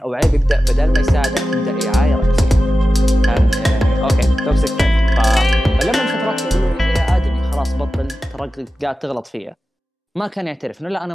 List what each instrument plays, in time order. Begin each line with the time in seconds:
0.22 analog synth bass F1, ambient pad F3, synth texture C5, kick, closed hi-hat
0.44 ambient pad C4 G#4
0.51 ambient pad C5, high woodblock
0.64 ambient pad G#3, closed hi-hat
0.95 high woodblock
1.08 analog synth bass A#1, kick
1.24 closed hi-hat, high woodblock
1.37 cross-stick, closed hi-hat
1.53 high woodblock
1.81 closed hi-hat
1.94 analog synth bass C2, closed hi-hat
2.22 analog synth bass F1
2.38 kick, closed hi-hat
2.51 analog synth bass G#1, ambient pad D#3, kick, closed hi-hat
2.96 closed hi-hat
3.08 closed hi-hat
3.24 high woodblock
3.37 analog synth bass C2, kick
3.53 closed hi-hat, high woodblock
3.65 kick, cross-stick, closed hi-hat
3.81 kick, high woodblock
4.10 kick, closed hi-hat
4.22 analog synth bass C2, closed hi-hat
4.38 high woodblock
4.51 analog synth bass G#1
4.67 closed hi-hat
4.79 analog synth bass A1, ambient pad E3, clean electric guitar E4, kick, closed hi-hat
5.08 ambient pad C5, high woodblock
5.12 high woodblock
5.16 high woodblock
5.20 closed hi-hat, high woodblock
5.24 closed hi-hat, high woodblock
5.27 closed hi-hat, high woodblock
5.30 closed hi-hat, high woodblock
5.34 clean electric guitar G4, closed hi-hat, high woodblock
5.41 ambient pad A4, closed hi-hat
5.45 closed hi-hat
5.49 closed hi-hat, high woodblock
5.65 analog synth bass D2, kick
5.81 closed hi-hat, high woodblock
5.94 clean electric guitar D4, cross-stick, closed hi-hat
6.10 high woodblock
6.38 closed hi-hat
6.51 analog synth bass E1, closed hi-hat
6.80 analog synth bass A1, clean electric guitar E4
6.96 kick, closed hi-hat
7.08 analog synth bass C2, kick, closed hi-hat
7.53 closed hi-hat
7.65 closed hi-hat
7.83 ambient pad D4 C5
7.94 analog synth bass E2, kick
8.10 ambient pad G4, closed hi-hat, high woodblock
8.22 kick, cross-stick, closed hi-hat
8.38 kick, high woodblock
8.67 kick, closed hi-hat
8.79 analog synth bass E2, closed hi-hat
8.88 high woodblock
9.08 analog synth bass C2
9.24 closed hi-hat